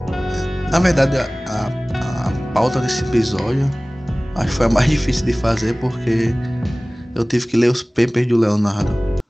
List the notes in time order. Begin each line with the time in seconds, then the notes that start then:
Already playing: G#4 A#4 D#5 F#5 G#5
0.05 F#1 F#3 C#4 E4, kick, closed hi-hat
0.10 F#4 G#4 A#4
0.18 B4
0.44 B3, closed hi-hat
0.80 A#1 E4, kick, closed hi-hat
0.85 E4
1.16 B1 B3, finger snap, closed hi-hat
1.54 B1 E4, closed hi-hat
1.89 B3, kick, closed hi-hat
1.94 F#4
2.24 C#2 C#3 C#4 D#4 E4, kick, closed hi-hat
2.29 F#4 B4
2.62 F#3, closed hi-hat
2.99 B3, kick, closed hi-hat
3.35 F#3, finger snap, closed hi-hat
3.72 B3, closed hi-hat
4.08 E1 F#3, kick, closed hi-hat
4.43 F#1 F#3 C#4 E4, kick, closed hi-hat
4.48 G#4 B4
4.80 B3, closed hi-hat
5.16 A#1 E4, kick, closed hi-hat
5.52 B1 B3, closed hi-hat
5.57 finger snap
5.89 B1 E4, closed hi-hat
6.25 B3, kick, closed hi-hat
6.63 kick, snare
8.79 F#1 F#3 C#4 E4, kick, closed hi-hat
8.84 G#4 B4